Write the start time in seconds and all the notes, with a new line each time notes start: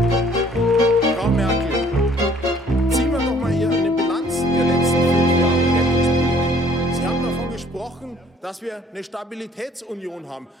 Already playing: A#1 A#2 F4
0.11 A#3 C#5 G5
0.33 A#3 G4 C#5 G5
0.56 A#1 A#2 A#4
0.79 A#3 C#5 G5
1.02 A#3 D#4 C#5 G5
1.24 C2 C3 E4
1.49 A#3 C5 G5
1.70 A#3 F4 C5 G5
1.95 C#2 C#3 G#4
2.18 G#3 G4 C#5 F5
2.43 G#3 F4 C#5 F5
2.67 C2 C3 E4
2.92 C4 A#4 G5
3.18 C4 A#4 G5
3.44 G1 G2 E4
3.71 C4 A#4 G5
3.98 C4 A#4 G5
4.24 F1 F2 C4 F4 C5 G#5